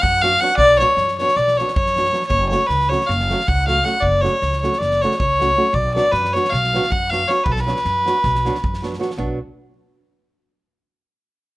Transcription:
0.01 F#2 F#5, kick
0.21 F#3 B3 D4 F#4 F5, snare
0.40 F#3 B3 D4 F#4 F#5, snare
0.57 B1 D5, kick
0.79 F#3 B3 D4 F#4 C#5, snare
0.97 F#2, snare
1.08 snare
1.18 F#3 B3 D4 F#4 C#5, snare
1.29 snare
1.36 B1 D5, snare
1.48 snare
1.57 F#3 B3 C#5, snare
1.61 D4 F#4
1.68 snare
1.75 F#2 C#5, kick
1.86 snare
1.96 F#3 B3 D4 F#4, snare
2.05 snare
2.12 F#3 B3 D4 F#4, snare
2.22 snare
2.27 F#1 C#5, kick
2.49 F#3 A3 C#4 F#4 C#5, snare
2.66 C#2 B4, snare
2.80 snare
2.89 F#3 A3 C#4 F#4 C#5, snare
3.01 snare
3.06 F#1 F5, snare
3.20 snare
3.30 F#3 A3 C#4 F#4, snare
3.40 snare
3.47 C#2 F#5, kick
3.67 F#3 A3 C#4 F#4 F5, snare
3.84 F#3 A3 C#4 F#4 F#5, snare
4.00 F#1 D5, kick
4.21 F#3 A3 C#4 F#4 C#5, snare
4.42 C#2, snare
4.52 snare
4.61 F#3 A3 C#4 F#4 C#5, snare
4.73 snare
4.78 F#1 D5, snare
4.91 snare
5.01 F#3 A3 C#4 F#4 C#5, snare
5.11 snare
5.19 C#2 C#5, kick
5.40 F#3 A3 C#4 F#4, snare
5.56 F#3 A3 C#4 F#4
5.73 B1 D5, kick
5.94 F#3 B3 D4 F#4 D5, snare
6.12 F#2 B4, snare
6.25 snare
6.33 F#3 B3 D4 F#4 C#5, snare
6.44 snare
6.50 B1 F5, snare
6.64 snare
6.73 F#3 B3 D4 F#4, snare
6.83 snare
6.90 F#2 F#5, kick
7.10 F#3 B3 D4 F#4 F5, snare
7.28 F#3 B3 D4 F#4 C#5, snare
7.44 B1 B4, kick
7.51 A4
7.56 B4, snare
7.67 F#3 B3 D4 F#4, snare
7.76 snare
7.85 F#2, snare
8.05 F#3 B3 D4 F#4, snare
8.23 B1, kick, snare
8.35 snare
8.45 F#3 B3 D4 F#4, snare
8.55 snare
8.64 F#2, kick
8.74 snare
8.82 F#3 B3 D4 F#4, snare
8.93 snare
8.99 F#3 B3 D4 F#4, snare
9.11 snare
9.17 B1 F#3 B3 D4 F#4, kick

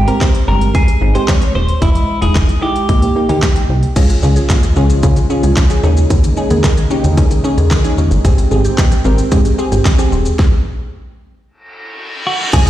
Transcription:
Already playing: G#1
0.07 G#3 C4 G4 A#4, closed hi-hat
0.21 C5, kick, snare, clap, closed hi-hat
0.35 closed hi-hat
0.48 G1 G#3 C4 G4 A#4
0.61 closed hi-hat
0.75 G#4, kick, closed hi-hat
0.88 closed hi-hat
1.01 G#1 G#3 C4 D#4
1.15 G#3 C4 G4 C5, closed hi-hat
1.28 C#5, kick, snare, clap, closed hi-hat
1.42 closed hi-hat
1.55 D#1 C5
1.68 closed hi-hat
1.82 E1 G#3 E4 D#5, kick, closed hi-hat
1.95 closed hi-hat
2.22 E1 G#3 D#4 E4 G#4, closed hi-hat
2.35 E1, kick, snare, clap, closed hi-hat
2.49 closed hi-hat
2.62 G#3 D#4 E4 G4
2.76 closed hi-hat
2.89 D#2 A#3 D#4 G4, kick, closed hi-hat
3.02 A#1, closed hi-hat
3.16 A#3 D#4 G4
3.29 D#2 A#3 D#4 G4, closed hi-hat
3.42 D#2, kick, snare, clap, closed hi-hat
3.56 closed hi-hat
3.69 C2
3.83 closed hi-hat
3.96 C#2 C#3 F3 G#3 C#4 F4 G#4, kick, closed hi-hat, crash, shaker
4.10 G#3, closed hi-hat, shaker
4.23 C#2 C#4 F4 G#4, shaker
4.36 G#4, closed hi-hat, shaker
4.50 D#2 F5, kick, snare, clap, closed hi-hat, shaker
4.63 G#4, closed hi-hat, shaker
4.76 C#2 C#4 F4 G#4, shaker
4.90 closed hi-hat, shaker
5.03 C#3 F3 C#4 F4 G#4, kick, closed hi-hat, shaker
5.16 G#3, closed hi-hat, shaker
5.30 C#4 F4 G#4, shaker
5.43 C#2 G#4, closed hi-hat, shaker
5.57 kick, snare, clap, closed hi-hat, shaker
5.70 C#4 F4 G#4, closed hi-hat, shaker
5.83 D#2 G#3 A#3 C#4 D#4 G#4, shaker
5.97 closed hi-hat, shaker
6.10 D#2 D#3, kick, closed hi-hat, shaker
6.24 A#3, closed hi-hat, shaker
6.37 C#4 D#4 G#4, shaker
6.50 D#2 G#4, closed hi-hat, shaker
6.64 D#3 D#5, kick, snare, clap, closed hi-hat, shaker
6.77 G#4, closed hi-hat, shaker
6.90 C#4 D#4 G4, shaker
7.04 D#2, closed hi-hat, shaker
7.17 D#3 C#4 D#4 G#4, kick, closed hi-hat, shaker
7.31 A#3, closed hi-hat, shaker
7.44 C#4 D#4 G#4, shaker
7.58 D#2 G#4, closed hi-hat, shaker
7.71 D#3, kick, snare, clap, closed hi-hat, shaker
7.84 C#4 D#4 G#4, closed hi-hat, shaker
7.98 D#2 C#4, shaker
8.11 G1, closed hi-hat, shaker
8.24 G#1 D#3 C4 G4 G#4 G5, kick, closed hi-hat, shaker
8.38 G#3, closed hi-hat, shaker
8.51 G#1 C4 G4 G#4, shaker
8.65 G4, closed hi-hat, shaker
8.78 A#1 D#5, kick, snare, clap, closed hi-hat, shaker
8.92 G4, closed hi-hat, shaker
9.05 G#1 C4 G4 A#4, shaker
9.18 closed hi-hat, shaker
9.32 G#2 D#3 C4 G4 G#4, kick, closed hi-hat, shaker
9.45 G#3, closed hi-hat, shaker
9.58 C4 G4 G#4, shaker
9.72 G#1 G4, closed hi-hat, shaker
9.85 kick, snare, clap, closed hi-hat, shaker
9.99 C4 G4 G#4, closed hi-hat, shaker
10.12 D#1 C4, shaker
10.26 closed hi-hat, shaker
10.39 kick, snare
11.46 reverse cymbal
12.27 F#4
12.53 C#2 F3 G#3 C#4 F4 G#4, kick, closed hi-hat, crash, impact, shaker

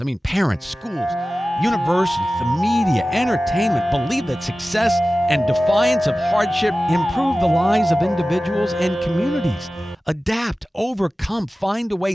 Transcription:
0.47 C3
0.96 F5
1.09 F3
1.30 G#5
1.72 F3
1.92 A5
2.04 A#5
2.33 F2
2.58 G#5
2.83 F#5
2.95 C3
3.22 F#5
3.27 F5
3.57 F3
4.19 F3
4.81 F2 F5
5.35 D#5
5.44 C3
6.06 F3
6.21 F5
6.45 F#5
6.69 F3
6.73 G#5
6.90 A#5
7.02 G#5
7.13 F#5
7.24 G#5
7.30 F2
7.37 F5
7.91 C3
8.04 C#5
8.09 C5
8.53 F3
9.16 F3
9.76 F2

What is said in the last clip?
I mean, parents, schools, universities, the media, entertainment believe that success and defiance of hardship improve the lives of individuals and communities. Adapt, overcome, find a way.